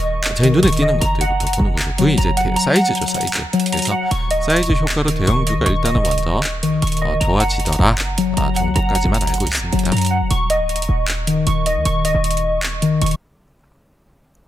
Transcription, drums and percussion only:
0.24 clap, closed hi-hat
0.43 closed hi-hat
0.63 closed hi-hat
0.68 closed hi-hat
0.72 closed hi-hat
0.77 closed hi-hat
1.02 closed hi-hat
1.21 closed hi-hat
1.40 closed hi-hat
1.47 closed hi-hat
1.53 closed hi-hat
1.79 clap, closed hi-hat
1.98 closed hi-hat
2.18 closed hi-hat
2.37 closed hi-hat
2.56 closed hi-hat
2.76 closed hi-hat
2.95 closed hi-hat
3.02 closed hi-hat
3.08 closed hi-hat
3.14 closed hi-hat
3.21 closed hi-hat
3.27 closed hi-hat
3.34 clap, closed hi-hat
3.53 closed hi-hat
3.60 closed hi-hat
3.66 closed hi-hat
3.72 closed hi-hat
3.77 closed hi-hat
3.79 closed hi-hat
3.82 closed hi-hat
3.85 closed hi-hat
3.87 closed hi-hat
4.11 closed hi-hat
4.31 closed hi-hat
4.50 closed hi-hat
4.56 closed hi-hat
4.63 closed hi-hat
4.89 clap, closed hi-hat
5.08 closed hi-hat
5.27 closed hi-hat
5.47 closed hi-hat
5.66 closed hi-hat
5.86 closed hi-hat
6.05 closed hi-hat
6.11 closed hi-hat
6.18 closed hi-hat
6.44 clap, closed hi-hat
6.63 closed hi-hat
6.82 closed hi-hat
6.87 closed hi-hat
6.92 closed hi-hat
6.97 closed hi-hat
7.21 closed hi-hat
7.40 closed hi-hat
7.60 closed hi-hat
7.66 closed hi-hat
7.73 closed hi-hat
7.98 clap, closed hi-hat
8.18 closed hi-hat
8.37 closed hi-hat
8.56 closed hi-hat
8.76 closed hi-hat
8.95 closed hi-hat
9.14 closed hi-hat
9.21 closed hi-hat
9.27 closed hi-hat
9.34 closed hi-hat
9.40 closed hi-hat
9.47 closed hi-hat
9.53 clap, closed hi-hat
9.73 closed hi-hat
9.79 closed hi-hat
9.85 closed hi-hat
9.92 closed hi-hat
9.97 closed hi-hat
9.98 closed hi-hat
10.01 closed hi-hat
10.05 closed hi-hat
10.06 closed hi-hat
10.31 closed hi-hat
10.50 closed hi-hat
10.69 closed hi-hat
10.76 closed hi-hat
10.82 closed hi-hat
11.08 clap, closed hi-hat
11.27 closed hi-hat
11.47 closed hi-hat
11.66 closed hi-hat
11.85 closed hi-hat
12.05 closed hi-hat
12.24 closed hi-hat
12.31 closed hi-hat
12.37 closed hi-hat
12.63 clap, closed hi-hat
12.82 closed hi-hat
13.02 closed hi-hat
13.06 closed hi-hat
13.11 closed hi-hat

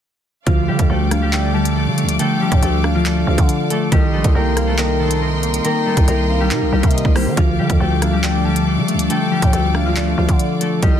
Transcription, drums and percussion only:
0.47 kick, closed hi-hat
0.79 kick, closed hi-hat
1.11 cross-stick, closed hi-hat
1.33 clap, closed hi-hat
1.65 closed hi-hat
1.98 closed hi-hat
2.09 closed hi-hat
2.19 closed hi-hat
2.52 kick, closed hi-hat
2.63 closed hi-hat
2.84 cross-stick
3.06 clap, closed hi-hat
3.38 kick, closed hi-hat
3.49 closed hi-hat
3.70 closed hi-hat
3.92 kick, closed hi-hat
4.24 kick, closed hi-hat
4.57 cross-stick, closed hi-hat
4.78 clap, closed hi-hat
5.11 closed hi-hat
5.43 closed hi-hat
5.54 closed hi-hat
5.65 closed hi-hat
5.97 kick, closed hi-hat
6.08 closed hi-hat
6.51 clap, closed hi-hat
6.83 kick, closed hi-hat
6.91 closed hi-hat
6.98 closed hi-hat
7.05 kick
7.16 cross-stick, open hi-hat
7.37 kick, closed hi-hat
7.70 kick, closed hi-hat
8.02 cross-stick, closed hi-hat
8.24 clap, closed hi-hat
8.56 closed hi-hat
8.88 closed hi-hat
8.99 closed hi-hat
9.10 closed hi-hat
9.42 kick, closed hi-hat
9.53 closed hi-hat
9.75 cross-stick
9.96 clap, closed hi-hat
10.29 kick, closed hi-hat
10.39 closed hi-hat
10.61 closed hi-hat
10.83 kick, closed hi-hat

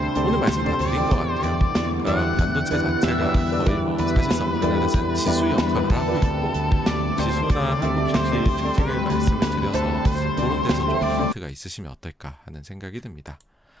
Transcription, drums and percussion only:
0.15 closed hi-hat
0.47 snare, closed hi-hat
0.79 open hi-hat
1.11 kick, closed hi-hat
1.43 closed hi-hat
1.61 kick
1.75 snare, closed hi-hat
2.07 closed hi-hat
2.39 kick, closed hi-hat
2.71 closed hi-hat
3.02 snare, closed hi-hat
3.34 kick, open hi-hat
3.66 kick, closed hi-hat
3.98 closed hi-hat
4.16 kick
4.31 snare, closed hi-hat
4.62 closed hi-hat
4.94 kick, closed hi-hat
5.26 closed hi-hat
5.58 snare, closed hi-hat
5.90 kick, open hi-hat
6.22 kick, closed hi-hat
6.54 closed hi-hat
6.72 kick
6.86 snare, closed hi-hat
7.18 closed hi-hat
7.50 kick, closed hi-hat
7.82 closed hi-hat
8.14 snare, closed hi-hat
8.46 kick, open hi-hat
8.78 kick, closed hi-hat
9.10 closed hi-hat
9.27 kick
9.42 snare, closed hi-hat
9.73 closed hi-hat
10.05 kick, closed hi-hat
10.37 closed hi-hat
10.69 snare, closed hi-hat
11.01 open hi-hat

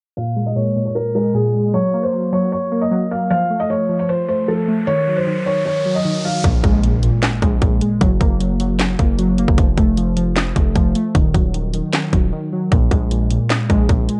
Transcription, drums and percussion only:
6.44 kick, closed hi-hat
6.64 kick, closed hi-hat
6.83 closed hi-hat
7.03 closed hi-hat
7.23 snare, clap, closed hi-hat
7.42 kick, closed hi-hat
7.62 kick, closed hi-hat
7.81 closed hi-hat
8.01 kick, closed hi-hat
8.21 kick, closed hi-hat
8.40 closed hi-hat
8.60 closed hi-hat
8.79 snare, clap, closed hi-hat
8.99 kick, closed hi-hat
9.19 closed hi-hat
9.38 closed hi-hat
9.48 kick
9.58 kick, closed hi-hat
9.78 kick, closed hi-hat
9.97 closed hi-hat
10.17 closed hi-hat
10.36 snare, clap, closed hi-hat
10.56 kick, closed hi-hat
10.75 kick, closed hi-hat
10.95 closed hi-hat
11.15 kick, closed hi-hat
11.34 kick, closed hi-hat
11.54 closed hi-hat
11.74 closed hi-hat
11.93 snare, clap, closed hi-hat
12.13 kick, closed hi-hat
12.72 kick, closed hi-hat
12.91 kick, closed hi-hat
13.11 closed hi-hat
13.31 closed hi-hat
13.50 snare, clap, closed hi-hat
13.70 kick, closed hi-hat
13.89 kick, closed hi-hat
14.09 closed hi-hat

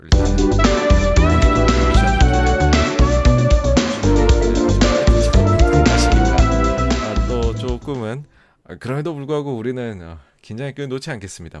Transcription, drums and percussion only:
0.12 kick, closed hi-hat
0.25 closed hi-hat
0.38 closed hi-hat
0.52 closed hi-hat
0.65 snare, clap
0.78 closed hi-hat
0.90 kick, open hi-hat
1.03 closed hi-hat
1.16 kick, closed hi-hat
1.30 closed hi-hat
1.42 kick, closed hi-hat
1.55 closed hi-hat
1.69 snare, clap
1.81 closed hi-hat
1.94 kick, closed hi-hat
2.07 closed hi-hat
2.20 kick, closed hi-hat
2.33 closed hi-hat
2.46 closed hi-hat
2.60 closed hi-hat
2.73 snare, clap
2.86 closed hi-hat
2.99 kick, open hi-hat
3.12 closed hi-hat
3.25 kick, closed hi-hat
3.38 closed hi-hat
3.50 kick, closed hi-hat
3.64 closed hi-hat
3.77 snare, clap
3.90 closed hi-hat
4.03 closed hi-hat
4.16 closed hi-hat
4.29 kick, closed hi-hat
4.42 closed hi-hat
4.55 closed hi-hat
4.69 closed hi-hat
4.82 snare, clap
4.95 closed hi-hat
5.07 kick, open hi-hat
5.21 closed hi-hat
5.33 kick, closed hi-hat
5.47 closed hi-hat
5.59 kick, closed hi-hat
5.73 closed hi-hat
5.86 snare, clap
5.99 closed hi-hat
6.12 kick, closed hi-hat
6.25 closed hi-hat
6.38 kick, closed hi-hat
6.51 closed hi-hat
6.64 closed hi-hat
6.78 closed hi-hat
6.91 snare, clap
7.04 closed hi-hat
7.16 kick, open hi-hat
7.30 closed hi-hat
7.43 kick, closed hi-hat
7.56 closed hi-hat
7.68 kick, closed hi-hat
7.82 closed hi-hat
7.95 snare, clap
8.07 closed hi-hat
8.20 open hi-hat
8.34 kick, closed hi-hat

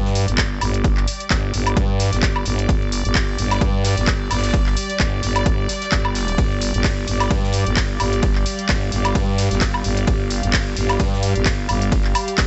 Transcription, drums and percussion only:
0.05 snare
0.15 open hi-hat, ride
0.28 closed hi-hat
0.38 kick, snare, clap, closed hi-hat, ride
0.61 open hi-hat, ride, high woodblock
0.74 closed hi-hat
0.84 kick, closed hi-hat, ride
0.97 clap
1.08 open hi-hat, ride
1.20 closed hi-hat
1.30 kick, snare, clap, closed hi-hat, ride
1.54 snare, open hi-hat, ride
1.66 closed hi-hat, high woodblock
1.77 kick, closed hi-hat, ride
1.99 snare, open hi-hat, ride
2.12 snare, closed hi-hat
2.22 kick, snare, clap, closed hi-hat, ride
2.36 high woodblock
2.45 open hi-hat, ride
2.59 closed hi-hat
2.69 kick, closed hi-hat, ride
2.82 ride
2.92 open hi-hat, ride
3.05 closed hi-hat
3.15 kick, snare, clap, closed hi-hat, open hi-hat
3.28 ride
3.38 open hi-hat, ride
3.50 snare, closed hi-hat, high woodblock
3.61 kick, closed hi-hat, ride
3.84 snare, open hi-hat
3.97 closed hi-hat, ride
4.07 kick, snare, clap, closed hi-hat, ride
4.30 snare, open hi-hat, high woodblock
4.37 snare, open hi-hat
4.43 snare, closed hi-hat, open hi-hat
4.48 snare, open hi-hat
4.54 kick, closed hi-hat, ride
4.66 clap
4.77 open hi-hat, ride
4.90 closed hi-hat
4.99 kick, snare, clap, closed hi-hat, ride
5.23 snare, open hi-hat, ride
5.36 closed hi-hat, high woodblock
5.46 kick, closed hi-hat, ride
5.69 snare, open hi-hat, ride
5.81 snare, closed hi-hat
5.91 kick, snare, clap, closed hi-hat, ride
6.05 high woodblock
6.14 snare, open hi-hat
6.28 closed hi-hat, ride
6.38 kick, closed hi-hat, ride
6.52 ride
6.61 open hi-hat, ride
6.74 closed hi-hat
6.84 kick, snare, clap, closed hi-hat, open hi-hat, ride
6.97 ride
7.07 open hi-hat, ride
7.20 snare, closed hi-hat, high woodblock
7.31 kick, closed hi-hat, ride
7.43 snare
7.52 open hi-hat, ride
7.66 closed hi-hat
7.77 kick, snare, clap, closed hi-hat, ride
8.00 open hi-hat, ride, high woodblock
8.13 closed hi-hat
8.22 kick, closed hi-hat, ride
8.35 clap
8.46 open hi-hat, ride
8.59 closed hi-hat
8.69 kick, snare, clap, closed hi-hat, ride
8.92 snare, open hi-hat, ride
9.05 closed hi-hat, high woodblock
9.15 kick, closed hi-hat, ride
9.38 snare, open hi-hat, ride
9.51 snare, closed hi-hat
9.61 kick, snare, clap, closed hi-hat, ride
9.74 high woodblock
9.84 open hi-hat, ride
9.97 closed hi-hat
10.07 kick, closed hi-hat, ride
10.20 ride
10.30 open hi-hat, ride
10.43 closed hi-hat
10.53 kick, snare, clap, closed hi-hat, open hi-hat, ride
10.66 ride
10.76 open hi-hat, ride
10.89 snare, closed hi-hat, high woodblock
11.00 kick, closed hi-hat, ride
11.13 snare
11.23 open hi-hat, ride
11.36 closed hi-hat
11.46 kick, snare, clap, closed hi-hat, ride
11.69 open hi-hat, ride, high woodblock
11.82 closed hi-hat
11.92 kick, closed hi-hat, ride
12.05 clap
12.15 open hi-hat, ride, high woodblock
12.28 closed hi-hat
12.38 kick, snare, clap, closed hi-hat, ride

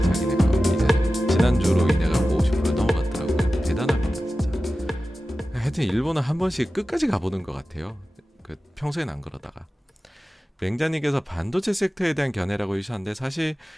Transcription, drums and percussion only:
0.03 low bongo, high conga, shaker
0.14 open hi-hat, muted conga, shaker
0.30 shaker
0.39 kick, low bongo, high conga, shaker
0.53 high bongo, shaker
0.64 open hi-hat, high bongo, muted conga, shaker
0.79 low conga, shaker
0.89 kick, cross-stick, low bongo, shaker
1.04 muted conga, shaker
1.14 open hi-hat, shaker
1.29 high bongo, low bongo, shaker
1.39 kick, cross-stick, muted conga, high conga, low conga, shaker
1.55 shaker
1.64 open hi-hat, high conga, low conga, shaker
1.79 low bongo, muted conga, shaker
1.89 kick, cross-stick, high conga, shaker
2.04 shaker
2.14 mid tom, open hi-hat, low bongo, muted conga, high conga, low conga, shaker
2.29 shaker
2.39 kick, shaker
2.53 high bongo, shaker
2.65 high bongo, shaker
2.78 low bongo, shaker
2.89 kick, cross-stick, shaker
3.04 shaker
3.14 low bongo, shaker
3.29 high bongo, shaker
3.39 kick, cross-stick, shaker
3.53 high bongo, shaker
3.64 low bongo, shaker
3.79 shaker
3.89 kick, cross-stick, shaker
4.03 low bongo, shaker
4.15 shaker
4.29 shaker
4.39 kick, shaker
4.53 high bongo, low bongo, shaker
4.64 high bongo, shaker
4.79 shaker
4.89 kick, cross-stick, low bongo, shaker
5.04 shaker
5.15 shaker
5.29 high bongo, shaker
5.39 kick, cross-stick, low bongo, shaker
5.54 shaker
5.65 shaker
5.79 low bongo, shaker
5.89 kick, cross-stick, shaker
6.04 shaker
6.15 shaker
6.29 low bongo, shaker
6.39 kick, shaker
6.54 high bongo, shaker
6.65 high bongo, low bongo, shaker
6.80 shaker
6.89 kick, cross-stick, shaker
7.05 shaker
7.14 low bongo, shaker
7.28 high bongo, shaker
7.39 kick, cross-stick, shaker
7.54 high bongo, low bongo, shaker
7.65 shaker
7.79 shaker
7.89 kick, cross-stick, shaker
8.03 low bongo, shaker
8.15 shaker
8.29 shaker
8.39 kick, low bongo, shaker
8.54 high bongo, shaker
8.65 high bongo, shaker
8.79 shaker
8.89 kick, cross-stick, low bongo, shaker
9.04 shaker
9.15 shaker
9.28 high bongo, low bongo, shaker
9.39 kick, cross-stick, shaker
9.54 shaker
9.65 shaker
9.79 low bongo, shaker
9.89 kick, cross-stick, shaker
10.04 shaker
10.15 low bongo, shaker
10.30 shaker

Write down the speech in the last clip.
자기네 거 이제는 지난주로 인해 갖고 50% 넘어갔더라고요. 대단합니다, 진짜. 하여튼 일본은 한 번씩 끝까지 가보는 것 같아요. 그 평소엔 안 그러다가. 맹자님께서 반도체 섹터에 대한 견해라고 해주셨는데 사실